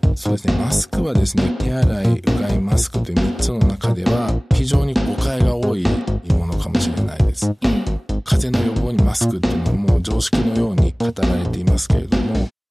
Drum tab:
HH |xxxxxxxx|xxxxxxxx|xxxxxxxo|xxxxxxxx|
SD |--o---o-|--o---o-|--o---o-|--o---o-|
BD |o----o--|o---o---|o---oo--|o---o---|

HH |xxxxxxxx|xxxxxxxx|xxxxxxxo|
SD |--o---o-|--o---o-|--o---o-|
BD |o----o--|o---o---|o---oo--|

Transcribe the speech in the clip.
そうですね。マスクはですね、手洗い、うがい、マスクという3つの中では、非常に誤解が多いものかもしれないです。ええ、風邪の予防にマスクっていうのはもう常識のように語られていますけれども、